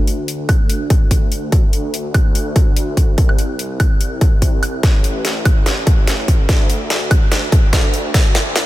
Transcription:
Already playing: detuned saw bass D2
0.07 closed hi-hat
0.28 closed hi-hat
0.49 kick, closed hi-hat, high woodblock
0.69 closed hi-hat
0.90 kick, closed hi-hat
1.11 kick, closed hi-hat
1.32 closed hi-hat
1.52 detuned saw bass D2, kick, closed hi-hat
1.73 closed hi-hat
1.94 closed hi-hat
2.14 kick, closed hi-hat, high woodblock
2.35 closed hi-hat
2.56 kick, closed hi-hat
2.76 closed hi-hat
2.97 kick, closed hi-hat
3.18 detuned saw bass C2, kick, closed hi-hat
3.29 high woodblock
3.38 closed hi-hat
3.59 closed hi-hat
3.80 kick, closed hi-hat, high woodblock
4.01 closed hi-hat
4.21 kick, closed hi-hat
4.42 kick, closed hi-hat
4.63 closed hi-hat, high woodblock
4.83 detuned saw bass A1, kick, snare, closed hi-hat
5.04 closed hi-hat
5.25 snare, closed hi-hat
5.45 kick, closed hi-hat, high woodblock
5.66 snare, closed hi-hat
5.87 kick, closed hi-hat
6.07 snare, closed hi-hat
6.28 kick, closed hi-hat
6.49 detuned saw bass D2, kick, snare, closed hi-hat
6.70 closed hi-hat
6.90 snare, closed hi-hat
7.11 kick, closed hi-hat, high woodblock
7.32 snare, closed hi-hat
7.52 kick, closed hi-hat
7.73 kick, snare, closed hi-hat
7.94 closed hi-hat
8.14 detuned saw bass D2, kick, snare, closed hi-hat
8.35 snare, closed hi-hat
8.56 snare, closed hi-hat

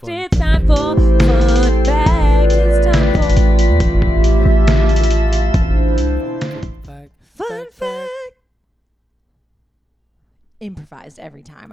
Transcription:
0.32 808-style bass A1, analog synth pad A3 E4 G4 C5, synth texture A4 G5 C6, kick, closed hi-hat
0.54 808-style bass A1, kick
0.76 closed hi-hat
0.97 808-style bass A1
1.20 snare, closed hi-hat
1.41 closed hi-hat
1.48 closed hi-hat
1.56 closed hi-hat
1.63 closed hi-hat
1.85 closed hi-hat
2.06 808-style bass A1, analog synth pad A3 F4 B4 D5, synth texture G4 F5 B5, kick, closed hi-hat
2.50 closed hi-hat
2.93 snare, closed hi-hat
3.15 808-style bass A1, kick, closed hi-hat
3.22 closed hi-hat
3.30 closed hi-hat
3.37 808-style bass A1, closed hi-hat
3.59 closed hi-hat
3.69 808-style bass E2
3.80 808-style bass A1, synth texture F4 E5 A5, analog synth pad G4 E5, kick, closed hi-hat
4.02 808-style bass A1, kick
4.24 closed hi-hat
4.45 808-style bass A1
4.67 snare, closed hi-hat
4.89 closed hi-hat
4.96 closed hi-hat
5.04 closed hi-hat
5.11 closed hi-hat
5.33 closed hi-hat
5.54 808-style bass A1, analog synth pad D4 E4 C5, synth texture E4 D5 C6, kick, closed hi-hat
5.98 808-style bass C2, closed hi-hat
6.41 snare, closed hi-hat
6.63 808-style bass A1, kick, closed hi-hat
6.85 808-style bass A1, closed hi-hat
7.06 808-style bass A1, kick, closed hi-hat

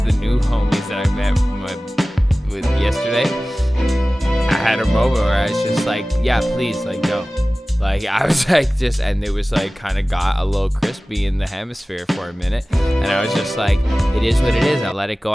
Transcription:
Already playing: string section G3
0.10 sub bass G1, string section B3 D4 B4, kick, closed hi-hat, shaker
0.42 closed hi-hat, shaker
0.72 snare, closed hi-hat, shaker
1.05 sub bass G1, kick, closed hi-hat, shaker
1.24 shaker
1.36 kick, closed hi-hat, shaker
1.67 closed hi-hat, shaker
1.88 closed hi-hat, shaker
1.98 snare, closed hi-hat, shaker
2.18 kick
2.31 sub bass G1, kick, closed hi-hat, shaker
2.50 shaker
2.61 sub bass C2, string section C3 G3 E4 B4, closed hi-hat, shaker
2.95 violin section D5, closed hi-hat, shaker
3.12 string section C3 G3 E4 B4, shaker
3.25 snare, closed hi-hat, shaker
3.57 sub bass B1, closed hi-hat, shaker
3.74 string section G3 C4 E4 B4
3.89 closed hi-hat, shaker
4.19 sub bass A1, string section C3 G3 E4 B4, violin section E5, closed hi-hat, shaker
4.41 shaker
4.51 snare, closed hi-hat, shaker
4.83 sub bass A#1, string section A#2 F3 D4 C5, closed hi-hat, shaker
5.03 shaker
5.14 string section A#2 F3 D4 C5, closed hi-hat, shaker
5.47 violin section C5, closed hi-hat, shaker
5.64 string section A#2 F3 D4 C5, shaker
5.77 snare, closed hi-hat, shaker
6.10 sub bass A1, closed hi-hat, shaker
6.28 string section A#2 F3 D4 C5
6.41 closed hi-hat, shaker
6.72 closed hi-hat, shaker
6.93 shaker
7.04 violin section C5, snare, closed hi-hat, shaker
7.37 sub bass A1, closed hi-hat, shaker
7.55 shaker
7.67 sub bass A1, closed hi-hat, shaker
8.00 closed hi-hat, shaker
8.18 shaker
8.30 snare, closed hi-hat, shaker
8.62 sub bass G1, closed hi-hat, shaker
8.94 closed hi-hat, shaker
9.25 sub bass E1, closed hi-hat, shaker
9.46 shaker
9.56 snare, closed hi-hat, shaker
9.89 sub bass F#1, closed hi-hat, shaker
10.08 shaker
10.20 sub bass G1, closed hi-hat, shaker
10.52 closed hi-hat, shaker
10.71 shaker
10.83 snare, closed hi-hat, shaker
11.15 sub bass G1, closed hi-hat, shaker
11.46 closed hi-hat, shaker
11.78 closed hi-hat, shaker
11.98 closed hi-hat, shaker
12.09 snare, closed hi-hat, shaker
12.42 sub bass G1, closed hi-hat, shaker
12.61 shaker
12.72 sub bass C2, string section C3 G3 E4 B4, kick, closed hi-hat, shaker
13.05 violin section D5, closed hi-hat, shaker
13.22 string section C3 G3 E4 B4, shaker
13.35 snare, closed hi-hat, shaker
13.68 sub bass B1, kick, closed hi-hat, shaker
13.85 string section G3 C4 E4 B4
13.99 kick, closed hi-hat, shaker
14.29 sub bass A1, string section C3 G3 E4 B4, violin section E5, kick, closed hi-hat, shaker
14.51 shaker
14.62 snare, closed hi-hat, shaker

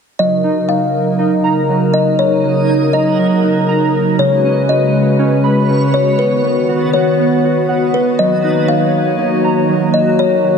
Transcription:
0.19 analog synth pad C#3 F#3 D#4 A#4, synth keys F#3, synth texture A#3 F#4 D#5, kalimba D#5
0.44 synth keys D#4
0.69 kalimba F5
1.19 synth keys D#4
1.44 synth keys A#5
1.69 synth keys F#3
1.94 kalimba D#5
2.19 kalimba C#5
2.44 synth keys F#3
2.68 synth keys D#4
2.93 kalimba D#5, synth keys A#5
3.18 synth keys F#3
3.44 synth keys D#4
3.68 synth keys A#5
4.19 synth keys C#3, analog synth pad C#3 G#3 F#4 B4, synth texture B3 F#4 C#5, kalimba C#5
4.44 synth keys C#4
4.69 kalimba D#5
5.19 synth keys C#4
5.44 synth keys B5
5.69 synth keys C#3
5.94 kalimba C#5
6.19 analog synth pad D#3 B3, kalimba B4, synth texture D#5
6.44 synth keys B3
6.69 synth keys F#4
6.93 kalimba C#5, synth keys F#5
7.19 synth keys B3
7.45 synth keys F#4
7.69 synth keys F#5
7.94 kalimba B4
8.19 synth keys F#3, synth texture A#3, analog synth pad A#3 C#5, kalimba D#5
8.44 synth keys D#4
8.68 kalimba F5
9.19 synth keys D#4
9.44 synth keys A#5
9.69 synth keys F#3
9.94 kalimba D#5
10.19 kalimba C#5, analog synth pad D#5
10.44 synth keys F#3

